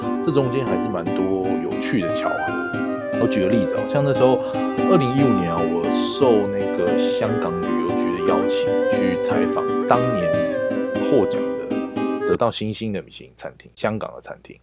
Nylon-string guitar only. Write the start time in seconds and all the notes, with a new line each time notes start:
0.02 B3 D4 G4
0.41 B3 D4 G4
0.66 B3 D4 G4
1.06 B3 D4 G4
1.44 B3 D4 G4
1.71 C4 D#4 G4
2.08 C4 D#4 G4
2.47 C4 D#4 F4
2.73 C4 D#4 G4
3.13 C4 D#4 G4
3.50 C4 D#4 G4
3.76 C4 D#4 G#4
4.15 C4 D#4 G#4
4.53 C4 D#4 G#4
4.77 B3 D4 G4
5.18 B3 D4 G4
5.57 B3 D4 G4
5.83 B3 D4 G4
6.22 B3 D4 G4
6.60 B3 D4 G4
6.87 B3 D4 G4
7.24 B3 D4 G4
7.62 B3 D4 G4
7.88 B3 D4 G4
8.27 B3 D4 G4
8.66 B3 D4 G4
8.92 B3 D4 G4
9.30 B3 D4 G4
9.68 B3 D4 G4
9.93 C4 D#4 G4
10.33 C4 D#4 G4
10.70 C4 D#4 G4
10.95 C4 D#4 G4
11.33 C4 D#4 G4
11.70 C4 D#4 G4
11.96 C4 D#4 G#4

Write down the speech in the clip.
这中间还是蛮多有趣的巧合。我举个例子啊，像那时候二零一五年啊，我受那个香港旅游局的邀请去采访当年获奖的、得到星星的米其林餐厅——香港的餐厅。